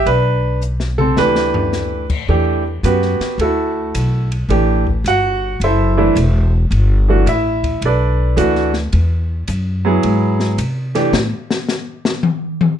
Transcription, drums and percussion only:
0.06 ride medium
0.61 hi-hat pedal medium
0.80 snare soft
0.99 mid tom medium
1.17 snare medium
1.36 snare medium
1.54 floor tom medium
1.73 snare medium
1.73 hi-hat pedal medium
2.10 kick medium
2.10 crash medium
2.84 hi-hat pedal medium
2.84 ride medium
3.02 snare soft
3.21 snare soft
3.21 ride soft
3.39 ride medium
3.95 hi-hat pedal medium
3.95 ride medium
4.32 ride soft
4.50 ride medium
4.87 kick medium
5.06 hi-hat pedal soft
5.06 ride medium
5.61 ride medium
6.16 hi-hat pedal medium
6.16 ride medium
6.72 ride medium
7.27 hi-hat pedal medium
7.27 ride medium
7.64 kick soft
7.64 ride soft
7.82 ride medium
8.38 hi-hat pedal medium
8.38 ride medium
8.55 snare soft
8.74 snare soft
8.93 ride medium
9.48 hi-hat pedal medium
9.48 ride medium
10.03 ride medium
10.40 snare medium
10.58 hi-hat pedal medium
10.58 ride medium
10.95 snare soft
10.95 ride soft
11.13 snare medium
11.51 snare medium
11.69 snare medium
11.69 hi-hat pedal medium
12.05 snare loud
12.23 high tom loud
12.61 high tom loud

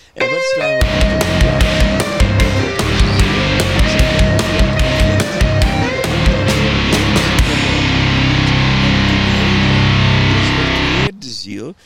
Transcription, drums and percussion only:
0.81 kick loud
0.81 crash medium
1.01 kick loud
1.21 snare loud
1.21 crash medium
1.41 kick medium
1.61 kick loud
1.61 crash medium
1.80 kick medium
2.00 snare loud
2.00 crash medium
2.20 kick medium
2.40 kick loud
2.40 crash medium
2.79 snare loud
2.79 crash medium
3.00 kick medium
3.20 kick loud
3.20 crash medium
3.60 snare loud
3.60 crash medium
3.79 kick loud
3.99 kick loud
3.99 crash medium
4.19 kick medium
4.39 snare loud
4.39 crash medium
4.59 kick medium
4.79 kick loud
4.79 crash medium
5.00 kick loud
5.20 snare loud
5.20 crash medium
5.41 kick loud
5.62 kick loud
5.62 crash medium
6.04 snare loud
6.04 crash medium
6.26 kick medium
6.48 snare medium
6.93 snare loud
7.16 snare medium
7.39 kick loud
7.39 crash loud

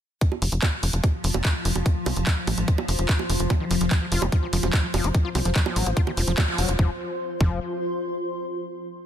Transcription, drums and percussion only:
0.21 kick loud
0.21 closed hi-hat medium
0.32 high bongo soft
0.42 open hi-hat loud
0.52 closed hi-hat medium
0.62 kick loud
0.62 clap loud
0.62 closed hi-hat medium
0.62 high bongo medium
0.83 open hi-hat medium
0.93 closed hi-hat medium
1.04 kick loud
1.04 closed hi-hat medium
1.04 high bongo soft
1.24 open hi-hat loud
1.34 closed hi-hat medium
1.34 high bongo medium
1.45 kick loud
1.45 clap loud
1.45 closed hi-hat medium
1.65 open hi-hat medium
1.76 closed hi-hat medium
1.76 high bongo soft
1.86 kick loud
1.86 closed hi-hat medium
2.06 open hi-hat loud
2.06 high bongo medium
2.17 closed hi-hat medium
2.27 kick loud
2.27 clap loud
2.27 closed hi-hat medium
2.47 open hi-hat medium
2.47 high bongo soft
2.58 closed hi-hat medium
2.68 kick loud
2.68 closed hi-hat medium
2.78 high bongo medium
2.88 open hi-hat loud
2.99 closed hi-hat medium
3.09 kick loud
3.09 clap loud
3.09 closed hi-hat medium
3.19 high bongo soft
3.30 open hi-hat medium
3.40 closed hi-hat medium
3.50 kick loud
3.50 closed hi-hat medium
3.50 high bongo medium
3.71 open hi-hat loud
3.81 closed hi-hat medium
3.91 kick loud
3.91 clap loud
3.91 closed hi-hat medium
3.91 high bongo soft
4.12 open hi-hat medium
4.22 closed hi-hat medium
4.22 high bongo medium
4.32 kick loud
4.32 closed hi-hat medium
4.53 open hi-hat loud
4.63 closed hi-hat medium
4.63 high bongo soft
4.73 kick loud
4.73 clap loud
4.73 closed hi-hat medium
4.94 open hi-hat loud
4.94 high bongo medium
5.04 closed hi-hat medium
5.15 kick loud
5.15 closed hi-hat medium
5.35 open hi-hat loud
5.35 high bongo soft
5.45 closed hi-hat medium
5.56 kick loud
5.56 clap loud
5.56 closed hi-hat medium
5.66 high bongo medium
5.76 open hi-hat loud
5.86 closed hi-hat medium
5.97 kick loud
5.97 closed hi-hat medium
6.07 high bongo soft
6.17 open hi-hat loud
6.28 closed hi-hat medium
6.38 kick loud
6.38 clap loud
6.38 closed hi-hat medium
6.38 high bongo medium
6.58 open hi-hat medium
6.69 closed hi-hat medium
6.79 kick loud
7.41 kick loud

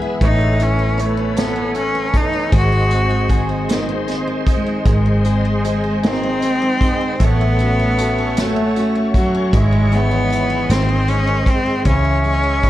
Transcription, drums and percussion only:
0.21 kick loud
0.21 closed hi-hat medium
0.59 closed hi-hat soft
0.99 closed hi-hat medium
1.37 snare loud
1.37 closed hi-hat medium
1.75 closed hi-hat soft
2.14 kick medium
2.14 closed hi-hat medium
2.52 kick loud
2.52 closed hi-hat medium
2.91 closed hi-hat soft
3.30 kick medium
3.30 closed hi-hat medium
3.69 snare loud
3.69 closed hi-hat loud
4.08 snare soft
4.08 closed hi-hat soft
4.47 kick medium
4.47 closed hi-hat medium
4.86 kick loud
4.86 closed hi-hat medium
5.25 closed hi-hat soft
5.65 closed hi-hat medium
6.03 snare loud
6.03 closed hi-hat loud
6.42 closed hi-hat soft
6.81 kick loud
6.81 closed hi-hat medium
7.19 kick loud
7.19 closed hi-hat medium
7.58 closed hi-hat soft
7.98 closed hi-hat medium
8.37 snare loud
8.37 closed hi-hat medium
8.76 closed hi-hat medium
9.14 kick medium
9.14 closed hi-hat medium
9.53 kick loud
9.53 closed hi-hat medium
9.93 closed hi-hat soft
10.32 closed hi-hat medium
10.70 snare loud
10.70 closed hi-hat loud
11.08 closed hi-hat medium
11.46 kick loud
11.46 closed hi-hat medium
11.85 kick loud
11.85 closed hi-hat medium
12.25 closed hi-hat soft
12.63 kick medium
12.63 closed hi-hat medium

